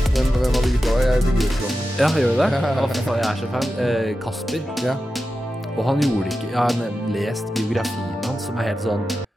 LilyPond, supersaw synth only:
\new Staff \with { instrumentName = "Supersaw synth" } { \time 4/4 \key g \dorian \tempo 4 = 156 <d' f' c'' e''>2.~ <d' f' c'' e''>8 <d d' f' c'' e''>8 | <g d' a' bes' f''>1~ | <g d' a' bes' f''>1 | <a e' g' c'' a''>1~ |
<a e' g' c'' a''>1 | <g d' a' bes' f''>1 | }